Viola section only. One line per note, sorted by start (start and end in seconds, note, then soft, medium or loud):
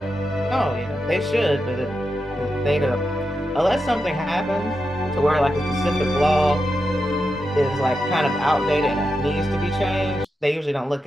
0.03 0.94 D4 soft
0.03 0.93 B4 soft
0.94 1.85 D4 soft
0.94 1.84 B4 soft
1.85 3.64 D4 soft
1.85 3.64 B4 soft
3.66 5.53 D4 soft
3.66 5.53 C5 soft
5.56 6.48 D4 soft
5.56 6.48 C5 soft
6.49 7.41 D4 soft
6.49 7.41 C5 soft
7.43 9.25 D4 medium
7.43 9.27 B4 medium
9.28 10.24 D4 soft
9.28 10.24 B4 soft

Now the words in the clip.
Oh yeah, they should, but they don't. Unless something happens to where like a specific law is like kind of outdated and it needs to be changed, they usually don't look